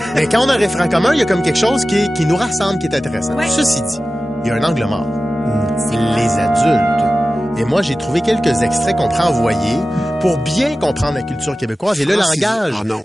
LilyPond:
<<
  \new Staff \with { instrumentName = "Trumpet section" } { \time 4/4 \key ees \minor \tempo 4 = 62 ges''2. ees''4 | f''4 f''4 d''4 d''8 bes'8 | bes'8 ces''8 des''8 ees''4. ges''4 | }
  \new Staff \with { instrumentName = "French horn section" } { \time 4/4 \key ees \minor aes'8 ges'2~ ges'8 bes'8 des''8 | d''4. ees''8 f''4. ges'8 | f''2 ees''4 r4 | }
  \new Staff \with { instrumentName = "Euphonium" } { \time 4/4 \key ees \minor bes2~ bes8 r8 bes4 | bes1 | bes2.~ bes8 r8 | }
  \new Staff \with { instrumentName = "Trombone" } { \clef bass \time 4/4 \key ees \minor ges2~ ges8 r8 ges4 | aes1~ | aes4 ges2. | }
  \new Staff \with { instrumentName = "Tuba" } { \clef bass \time 4/4 \key ees \minor ees,1 | d,1 | ees,2.~ ees,8 r8 | }
>>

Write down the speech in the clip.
Mais quand on a un référent commun, il y a comme quelque chose qui, qui nous rassemble, qui est intéressant. Ouais. Ceci dit, il y a un angle mort. C'est quoi? Les adultes. Et moi, j'ai trouvé quelques extraits qu'on pourrait envoyer pour bien comprendre la culture québécoise et le langage, Ah non.